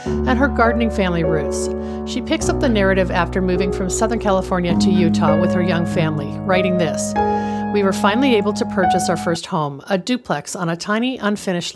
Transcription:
\new Staff \with { instrumentName = "Grand piano" } { \time 4/4 \key gis \minor \tempo 4 = 51 << { fis''8 d''8 cis''2~ cis''8 r8 | r8 cis''4 dis''8 gis''4. fis''8 | } \\ { d,4 <fis' a'>4 b,,4 <fis' gis'>4 | gis,4 dis4 <gis' ais'>2 | } >> }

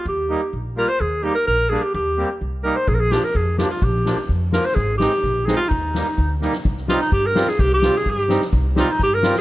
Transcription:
<<
  \new Staff \with { instrumentName = "Clarinet" } { \time 2/4 \key ees \major \tempo 4 = 127 g'4 r8 bes'16 c''16 | aes'8 g'16 bes'16 bes'8 aes'16 g'16 | g'4 r8 bes'16 c''16 | aes'32 bes'32 aes'16 g'16 bes'16 aes'8 g'16 f'16 |
g'4 r8 bes'16 c''16 | aes'8 g'4 aes'16 f'16 | ees'4. r8 | \key c \minor r8 f'16 ees'16 g'16 bes'8 aes'16 |
g'16 g'8 aes'16 g'8. r16 | r8 f'16 ees'16 g'16 bes'8 r16 | }
  \new Staff \with { instrumentName = "Accordion" } { \time 2/4 \key ees \major r8 <g bes ees'>16 r8. <g bes f'>16 r16 | r8 <g bes ees'>16 r8. <g bes d'>16 r16 | r8 <g bes c'>16 r8. <g bes ees'>16 r16 | r8 <f bes d'>16 r8. <f bes d'>16 r16 |
r8 <f bes d'>16 r8. <f bes f'>16 r16 | r8 <aes c' ees'>16 r8. <aes c' ees'>16 r16 | r8 <g bes ees'>16 r8. <g bes ees'>16 r16 | \key c \minor r8 <g c' ees'>16 r8. <g c' f'>16 r16 |
r8 <g c' f'>16 r8. <g c' ees'>16 r16 | r8 <g c' ees'>16 r8. <g c' f'>16 r16 | }
  \new Staff \with { instrumentName = "Upright bass" } { \clef bass \time 2/4 \key ees \major ees,4 bes,,4 | ees,4 bes,,4 | ees,4 c,4 | bes,,4 f,4 |
bes,,4 f,4 | aes,,4 bes,,4 | ees,4 d,4 | \key c \minor c,4 g,4 |
c,4 g,4 | c,4 g,4 | }
  \new DrumStaff \with { instrumentName = "Drums" } \drummode { \time 2/4 r4 r4 | r4 r4 | r4 r4 | bd8 sn8 bd8 sn8 |
bd8 sn8 bd8 sn8 | bd8 sn8 bd8 sn8 | bd8 sn8 bd8 sn16 sn16 | bd16 sn16 sn8 <bd sn>8 sn16 sn16 |
<bd sn>8 sn8 bd16 sn16 sn16 sn16 | bd8 sn8 <bd sn>8 sn16 sn16 | }
>>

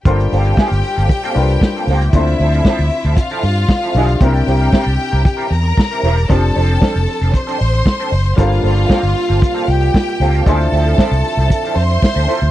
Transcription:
<<
  \new Staff \with { instrumentName = "String section" } { \time 4/4 \key g \dorian \tempo 4 = 115 <g' g''>1 | <e' e''>2 <f' f''>2 | <g' g''>2~ <g' g''>8 <bes' bes''>4. | <a' a''>2 <c'' c'''>2 |
<f' f''>2~ <f' f''>8 <g' g''>4. | <a' a''>2~ <a' a''>8 <c'' c'''>4. | }
  \new Staff \with { instrumentName = "Grand piano" } { \time 4/4 \key g \dorian <g d' f' a' bes' c''>2~ <g d' f' a' bes' c''>8 <g d' f' a' bes' b' c''>4. | <d c' d' f' c''>2.~ <d c' d' f' c''>8 <d d' e' f' g'>8 | <c c' d' e' bes'>1 | <f c' d' g' a'>1 |
<g d' f' a' bes' c''>1 | <d d' e' f' c''>1 | }
  \new Staff \with { instrumentName = "Clean electric guitar" } { \time 4/4 \key g \dorian <bes c' f' a'>16 r16 <bes c' f' a'>16 <bes c' f' a'>16 <bes c' f' a'>8 r16 <bes c' f' a'>16 r16 <bes c' f' a'>16 r8. <bes c' f' a'>16 <bes c' f' a'>16 r16 | <f c' e' a'>16 r16 <f c' e' a'>16 <f c' e' a'>16 <f c' e' a'>16 r8 <f c' e' a'>16 r16 <f c' e' a'>16 r8. <f c' e' a'>16 <f c' e' a'>8 | <g c' e' bes'>16 r16 <g c' e' bes'>16 <g c' e' bes'>16 <g c' e' bes'>16 r8 <g c' e' bes'>16 r16 <g c' e' bes'>16 r8. <g c' e' bes'>16 <g c' e' bes'>16 r16 | <f c' d' a'>16 r16 <f c' d' a'>16 <f c' d' a'>16 <f c' d' a'>16 r8 <f c' d' a'>16 r16 <f c' d' a'>16 r8. <f c' d' a'>16 r8 |
<bes c' f' a'>16 r16 <bes c' f' a'>16 <bes c' f' a'>16 <bes c' f' a'>16 r8 <bes c' f' a'>16 r16 <bes c' f' a'>16 r4 <bes c' f' a'>16 <bes c' f' a'>16 | <f c' e' a'>8 <f c' e' a'>16 <f c' e' a'>16 <f c' e' a'>16 r8 <f c' e' a'>16 r16 <f c' e' a'>16 r8. <f c' e' a'>16 <f c' e' a'>16 r16 | }
  \new Staff \with { instrumentName = "French horn section" } { \clef bass \time 4/4 \key g \dorian r1 | r1 | r1 | r1 |
<c g bes f'>1 | <d f c' e''>1 | }
  \new Staff \with { instrumentName = "Fingered electric bass" } { \clef bass \time 4/4 \key g \dorian g,,8 g,,8 r16 g,,16 r16 g,,16 r8 c,8 r8 cis,8 | d,8 d,8 r16 d,16 r16 d,16 r8 g,8 r8 b,,8 | c,8 c,8 r16 c,16 r16 c,16 r8 e,8 r8 e,,8 | f,,8 f,,8 r16 f,,16 r16 f,,16 r8 a,,8 r8 fis,,8 |
g,,8 g,,8 r16 g,,16 r16 g,,16 r8 c,8 r8 cis,8 | d,8 d,8 r16 c,16 r16 c,16 r8 f,8 r16 d,16 r16 d,16 | }
  \new DrumStaff \with { instrumentName = "Drums" } \drummode { \time 4/4 <hh bd>16 hh16 hho16 hh16 <bd sn>16 hh16 hho16 hh16 <hh bd>16 hh16 hho16 hh16 <bd sn>16 hh16 hho16 hh16 | <hh bd>16 hh16 hho16 hh16 <bd sn>16 hh16 hho16 hh16 <hh bd>16 hh16 hho16 hh16 <bd sn>16 hh16 hho16 hh16 | <hh bd>16 hh16 hho16 hh16 <bd sn>16 hh16 hho16 hh16 <hh bd>16 hh16 hho16 hh16 <bd sn>16 hh16 hho16 hh16 | <hh bd>16 hh16 hho16 hh16 <bd sn>16 hh16 hho16 hh16 <hh bd>16 hh16 hho16 hh16 <bd sn>16 hh16 hho16 hh16 |
<hh bd>16 hh16 hho16 hh16 <bd sn>16 hh16 hho16 hh16 <hh bd>16 hh16 hho16 hh16 <bd sn>16 hh16 hho16 hh16 | <hh bd>16 hh16 hho16 hh16 <bd sn>16 hh16 hho16 hh16 <hh bd>16 hh16 hho16 hh16 <bd sn>16 hh16 hho16 hh16 | }
>>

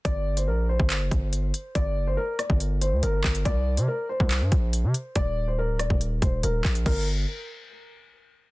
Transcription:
<<
  \new Staff \with { instrumentName = "Grand piano" } { \time 4/4 \key g \minor \tempo 4 = 141 d''8. c''16 bes'8 c''2~ c''8 | d''8. c''16 bes'8 d''8 r8 c''8 bes'4 | d''8. c''16 bes'8 c''2~ c''8 | d''8. c''16 bes'8 d''8 r8 c''8 bes'4 |
bes'8 r2. r8 | }
  \new Staff \with { instrumentName = "808-style bass" } { \clef bass \time 4/4 \key g \minor g,,4 bes,,8. g,,8 fis,,16 g,,4 r8 | g,,8 fis,,16 g,,16 r8. g,,4 d,16 g,,8 g,,8 | c,8. c16 r8. c,8 g,16 bes,,8. c16 r8 | ees,,4~ ees,,16 d,,16 ees,,16 ees,,8. ees,,8 ees,,8 bes,,8 |
g,,4 r2. | }
  \new DrumStaff \with { instrumentName = "Drums" } \drummode { \time 4/4 <hh bd>8. hh16 r8. bd16 <hc hh>8 <hh bd>8 hh8 hh8 | <hh bd>4 r8 <hh ss>16 bd16 hh8 hh8 hh8 <hc bd>16 hh16 | <hh bd>8. hh16 r8. bd16 <hc hh>8 <hh bd>8 hh8 hh8 | <hh bd>4 r8 <hh ss>16 bd16 hh8 <hh bd>8 hh8 <hc bd>16 hh16 |
<cymc bd>4 r4 r4 r4 | }
>>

